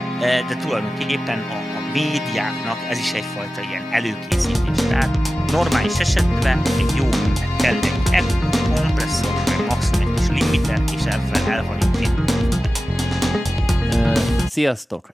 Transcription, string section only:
0.00 4.27 C3 medium
0.00 4.27 F3 medium
0.00 4.27 G#3 medium
0.00 0.53 F4 medium
0.56 4.28 D#4 medium
4.32 14.50 C3 medium
4.32 14.50 F3 medium
4.32 14.50 G#3 medium
4.32 11.80 F4 medium
11.81 14.50 G#4 medium

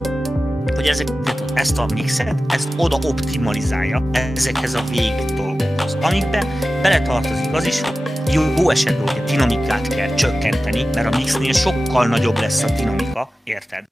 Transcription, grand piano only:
0.05 0.24 C4 medium
0.05 0.24 C5 loud
0.25 0.64 D4 medium
0.25 0.64 D5 medium
0.67 1.06 C4 medium
0.67 1.05 C5 medium
1.07 1.27 B3 medium
1.07 1.27 B4 medium
1.28 1.67 C4 medium
1.28 1.67 C5 medium
4.98 5.17 C4 medium
4.98 5.17 C5 loud
5.18 5.57 G3 medium
5.18 5.57 G4 medium
5.60 5.79 B3 medium
5.60 5.79 B4 medium
5.80 6.00 C4 medium
5.80 5.99 C5 medium
6.01 6.20 D4 medium
6.01 6.20 D5 medium
6.21 6.41 G3 medium
6.21 6.40 G4 medium
6.41 6.61 B3 medium
6.41 6.61 B4 medium
6.62 6.82 C4 medium
6.62 6.82 C5 loud
6.83 7.22 D4 medium
6.83 7.21 D5 medium
7.24 7.63 C4 medium
7.24 7.63 C5 medium
7.65 7.85 B3 medium
7.65 7.84 B4 medium
7.86 8.25 C4 medium
7.86 8.24 C5 medium
8.27 8.46 C4 medium
8.27 8.46 C5 medium
8.47 8.86 G3 medium
8.47 8.86 G4 medium
8.88 9.08 B3 medium
8.88 9.07 B4 medium
9.08 9.28 C4 medium
9.08 9.28 C5 loud
9.29 9.49 D4 medium
9.29 9.48 D5 medium
9.50 9.70 G3 medium
9.50 9.69 G4 medium
9.70 9.90 B3 medium
9.70 9.90 B4 medium
9.91 10.11 C4 medium
9.91 10.10 C5 medium
10.11 10.50 D4 medium
10.11 10.50 D5 medium
10.53 10.72 B3 medium
10.53 10.72 B4 medium
10.73 11.31 C4 medium
10.73 11.31 C5 medium
11.34 11.54 G3 medium
11.34 11.54 G4 medium
11.55 11.75 C4 medium
11.55 11.75 C5 loud
11.75 12.15 G3 medium
11.75 12.14 G4 medium
12.17 12.37 B3 medium
12.17 12.36 B4 medium
12.38 12.57 C4 medium
12.38 12.57 C5 medium
12.58 12.78 D4 medium
12.58 12.77 D5 medium
12.79 12.98 G3 medium
12.79 12.98 G4 medium
12.99 13.14 B3 medium
12.99 13.14 B4 medium

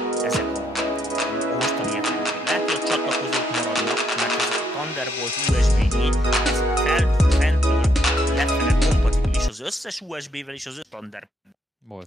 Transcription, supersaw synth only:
0.03 0.32 B3 medium
0.03 0.32 F#4 medium
0.03 0.32 G#4 medium
0.03 0.32 A#4 medium
0.03 0.32 D#5 loud
0.34 0.49 C#4 medium
0.34 0.49 E4 medium
0.34 0.50 G#4 medium
0.34 0.50 B4 medium
0.34 0.49 D#5 loud
0.77 0.92 C#4 medium
0.77 0.92 E4 medium
0.77 0.92 G#4 medium
0.77 0.92 B4 medium
0.77 0.92 D#5 medium
1.10 1.29 C#4 medium
1.10 1.29 E4 medium
1.10 1.29 G#4 medium
1.10 1.29 B4 medium
1.10 1.29 D#5 medium
1.32 1.60 C#4 medium
1.32 1.60 E4 medium
1.32 1.60 G#4 medium
1.32 1.60 B4 medium
1.32 1.60 E5 loud
1.63 1.73 C#4 loud
1.63 1.73 E4 medium
1.63 1.73 G#4 medium
1.63 1.73 B4 medium
1.63 1.73 D#5 loud
1.74 2.03 B3 medium
1.74 2.03 D#4 medium
1.74 2.03 E4 medium
1.74 2.03 G#4 medium
1.74 2.03 D#5 loud
2.06 2.21 B3 medium
2.06 2.21 D#4 medium
2.06 2.21 E4 medium
2.06 2.21 G#4 medium
2.06 2.21 D#5 loud
2.48 2.64 B3 medium
2.48 2.64 D#4 medium
2.48 2.64 E4 medium
2.48 2.64 G#4 medium
2.48 2.64 D#5 loud
2.82 3.00 B3 medium
2.82 3.00 D#4 medium
2.82 3.00 E4 medium
2.82 3.00 G#4 medium
2.82 3.00 D#5 medium
3.03 3.32 B3 medium
3.03 3.32 D#4 medium
3.03 3.32 E4 medium
3.03 3.32 G#4 medium
3.03 3.32 E5 loud
3.34 3.44 B3 loud
3.34 3.44 D#4 medium
3.34 3.44 E4 medium
3.34 3.44 G#4 medium
3.34 3.44 D#5 loud
3.46 3.75 B3 medium
3.46 3.75 D#4 medium
3.46 3.75 E4 medium
3.46 3.75 G#4 medium
3.46 3.75 D#5 loud
3.77 3.92 A#3 medium
3.77 3.92 E4 medium
3.77 3.92 F#4 medium
3.77 3.92 G#4 medium
3.77 3.92 D#5 loud
4.20 4.35 A#3 medium
4.20 4.35 E4 medium
4.20 4.35 F#4 medium
4.20 4.35 G#4 medium
4.20 4.35 D#5 loud
4.53 4.63 A#3 medium
4.53 4.63 E4 medium
4.53 4.63 F#4 medium
4.53 4.63 G#4 medium
4.53 4.63 D#5 medium
5.49 5.64 B3 medium
5.49 5.64 F#4 medium
5.49 5.64 G#4 medium
5.49 5.64 A#4 medium
5.49 5.64 D#5 loud
5.91 6.07 B3 medium
5.91 6.07 F#4 medium
5.91 6.07 G#4 medium
5.91 6.07 A#4 medium
5.91 6.07 D#5 medium
6.24 6.43 B3 medium
6.24 6.43 F#4 medium
6.24 6.43 G#4 medium
6.24 6.43 A#4 medium
6.24 6.43 D#5 medium
6.46 6.75 B3 medium
6.46 6.75 F#4 medium
6.46 6.75 G#4 medium
6.46 6.75 A#4 medium
6.46 6.75 F#5 loud
6.77 6.87 B3 loud
6.77 6.87 F#4 medium
6.77 6.87 G#4 medium
6.77 6.87 A#4 medium
6.77 6.87 D#5 loud
6.89 7.18 B3 medium
6.89 7.18 F#4 medium
6.89 7.18 G#4 medium
6.89 7.18 A#4 medium
6.89 7.18 D#5 loud
7.20 7.35 C#4 medium
7.20 7.35 E4 medium
7.20 7.35 G#4 medium
7.20 7.35 B4 medium
7.20 7.35 D#5 loud
7.63 7.78 C#4 medium
7.63 7.78 E4 medium
7.63 7.78 G#4 medium
7.63 7.78 B4 medium
7.63 7.78 D#5 loud
7.96 8.15 C#4 medium
7.96 8.15 E4 medium
7.96 8.15 G#4 medium
7.96 8.15 B4 medium
7.96 8.15 D#5 medium
8.17 8.46 C#4 medium
8.17 8.46 E4 medium
8.17 8.46 G#4 medium
8.17 8.46 B4 medium
8.17 8.46 E5 loud
8.49 8.58 C#4 loud
8.49 8.58 E4 medium
8.49 8.58 G#4 medium
8.49 8.58 B4 medium
8.49 8.58 D#5 loud
8.60 8.89 B3 medium
8.60 8.89 D#4 medium
8.60 8.89 E4 medium
8.60 8.89 G#4 medium
8.60 8.89 D#5 loud
8.91 9.07 B3 medium
8.91 9.07 D#4 medium
8.91 9.07 E4 medium
8.91 9.07 G#4 medium
8.91 9.07 D#5 loud
9.34 9.48 B3 medium
9.34 9.48 D#4 medium
9.34 9.48 E4 medium
9.34 9.48 G#4 medium
9.34 9.48 D#5 loud

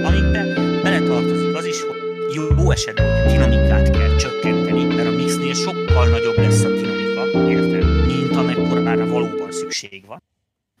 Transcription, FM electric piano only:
0.00 0.51 F3 loud
0.00 0.52 C4 medium
0.00 0.52 D4 medium
0.00 0.52 E4 medium
0.00 0.52 G4 loud
0.56 0.77 F3 medium
0.56 0.77 C4 medium
0.56 0.77 D4 medium
0.56 0.77 E4 medium
0.56 0.77 A4 medium
0.83 1.51 F3 medium
0.83 1.51 C4 medium
0.83 1.51 D4 medium
0.83 1.51 E4 medium
0.83 1.51 A4 loud
3.25 3.93 G3 medium
3.25 3.93 A#3 medium
3.25 3.93 C#4 medium
3.25 3.93 E4 medium
3.25 3.93 G4 loud
4.43 4.64 F3 medium
4.43 4.64 C4 medium
4.43 4.64 D4 medium
4.43 4.64 E4 medium
4.43 4.64 A4 loud
4.69 5.86 F3 medium
4.69 5.86 C4 medium
4.69 5.87 D4 medium
4.69 5.87 E4 medium
4.69 5.87 A4 loud
6.37 7.29 G3 medium
6.37 7.29 A#3 medium
6.37 7.29 D4 medium
6.37 7.29 E4 medium
6.37 7.29 A#4 medium
7.34 8.25 F3 loud
7.34 8.26 C4 medium
7.34 8.26 D4 medium
7.34 8.26 E4 medium
7.34 8.26 G4 loud
8.30 8.51 F3 medium
8.30 8.51 C4 medium
8.30 8.51 D4 medium
8.30 8.51 E4 medium
8.30 8.52 A4 medium
8.57 9.25 F3 medium
8.57 9.25 C4 medium
8.57 9.25 D4 medium
8.57 9.25 E4 medium
8.57 9.25 A4 loud

